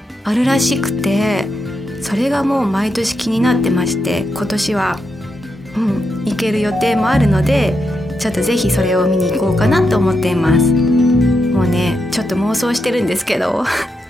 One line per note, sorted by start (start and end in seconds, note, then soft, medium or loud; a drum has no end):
0.42 3.31 C#3 medium
0.42 3.32 F#3 soft
0.47 3.33 B3 soft
0.47 3.35 E4 medium
0.51 3.36 A4 medium
3.34 5.81 C#3 medium
3.34 5.82 F#3 medium
3.39 5.84 B3 medium
3.39 5.85 E4 medium
3.43 5.86 G#4 medium
5.86 7.11 C#3 soft
5.86 7.12 F#3 soft
5.86 7.12 B3 soft
5.86 5.96 D#4 soft
5.90 6.30 B4 medium
5.96 7.16 E4 soft
6.56 6.70 G#4 soft
6.56 6.70 C#5 medium
6.71 6.96 C#5 medium
6.71 6.95 F#5 medium
6.97 7.37 B4 soft
6.97 7.36 E5 soft
7.13 8.33 D2 medium
7.13 9.58 E3 soft
7.13 9.58 F#3 soft
7.13 7.55 C#4 medium
7.54 8.34 C#4 medium
7.54 8.39 A4 medium
8.37 8.77 D4 medium
8.37 8.80 B4 medium
8.37 muted fingered electric bass stroke soft
8.64 8.78 B1 medium
8.78 9.59 F#4 medium
8.78 9.64 C#5 medium
9.22 muted fingered electric bass stroke soft
9.48 9.61 A1 medium
9.62 10.42 G#1 medium
9.62 10.41 F#3 medium
9.62 10.42 A#3 soft
9.62 10.42 C4 medium
9.62 10.42 F#4 medium
9.62 10.41 D#5 loud
10.45 10.84 C#2 medium
10.45 13.16 E3 medium
10.45 13.16 G#3 soft
10.45 10.88 B3 medium
10.45 10.85 E4 medium
10.45 10.88 B4 medium
10.87 12.51 B3 medium
10.87 12.50 G#4 medium
11.14 11.28 B1 medium
11.30 muted fingered electric bass stroke soft
11.56 11.93 G#1 medium